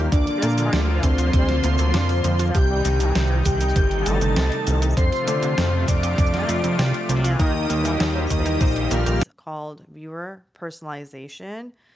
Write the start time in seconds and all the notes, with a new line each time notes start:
Already playing: A#3
0.12 D2 D3 F3 D4 F4 D5, kick, closed hi-hat, shaker
0.27 closed hi-hat
0.42 A#2 A#3, closed hi-hat, shaker
0.58 D3, closed hi-hat, shaker
0.73 D2 D4, snare, closed hi-hat, shaker
1.03 D2 D3 C4 C5, kick, closed hi-hat, shaker
1.18 F4, closed hi-hat, shaker
1.33 D2 D3, kick, closed hi-hat, shaker
1.49 snare, closed hi-hat
1.64 D2 A#3, closed hi-hat, shaker
1.79 D2 D3, closed hi-hat, shaker
1.94 F2 D4, snare, closed hi-hat, shaker
2.09 closed hi-hat
2.24 F2 D3, closed hi-hat, shaker
2.39 F4, closed hi-hat, shaker
2.54 C2 C3 D#3 G3 D#4 G4 G5, kick, closed hi-hat, shaker
2.85 C2 G3, closed hi-hat, shaker
3.00 C3, closed hi-hat, shaker
3.15 C2 C4, snare, closed hi-hat, shaker
3.45 C2 C3 G4 G5, kick, closed hi-hat, shaker
3.61 D#4, closed hi-hat, shaker
3.76 G1 C3, kick, closed hi-hat, shaker
3.91 closed hi-hat
4.06 G1 G3 A4 A5, closed hi-hat, shaker
4.21 G1 C3, closed hi-hat, shaker
4.36 C2 C4, snare, closed hi-hat, shaker
4.52 closed hi-hat
4.67 C2 C3, closed hi-hat, shaker
4.82 D#4, closed hi-hat, shaker
4.97 F2 C3 F3 A3 F4 C5 C6, kick, closed hi-hat, shaker
5.12 closed hi-hat
5.27 D3 A3, closed hi-hat, shaker
5.43 C3, closed hi-hat, shaker
5.58 F2 C4, snare, closed hi-hat, shaker
5.88 F2 C3 D5 D6, kick, closed hi-hat, shaker
6.03 F4, closed hi-hat, shaker
6.18 F2 C3, kick, closed hi-hat, shaker
6.34 snare, closed hi-hat
6.48 F2 A3, closed hi-hat, shaker
6.64 F2 C3, closed hi-hat, shaker
6.79 C2 C4, snare, closed hi-hat, shaker
6.94 closed hi-hat
7.09 C2 C3, closed hi-hat, shaker
7.24 F4, closed hi-hat, shaker
7.39 D#2 D#3 G3 A#3 D#4 G4 A#4 D#5, kick, closed hi-hat, shaker
7.70 D#2 D#3 A#3 D#4 G4 A#4, closed hi-hat, shaker
7.85 D#3 A#3 D#4 G4 A#4, closed hi-hat, shaker
8.00 D#2 D#4, snare, closed hi-hat, shaker
8.15 D#3 A#3 D#4 G4 C5
8.30 D#2 D#3 D#4 D#5, kick, closed hi-hat, shaker
8.46 D#3 A#3 D#4 G4 A#4, closed hi-hat, shaker
8.61 A#1 D#3 A#3 D#4 G4 C5, kick, closed hi-hat, shaker
8.76 closed hi-hat
8.91 A#1 D#3 A#3 D#4 F4 G4 A#4 F5, closed hi-hat, shaker
9.06 A#1 D#3 A#3 D#4 G4 A#4, closed hi-hat, shaker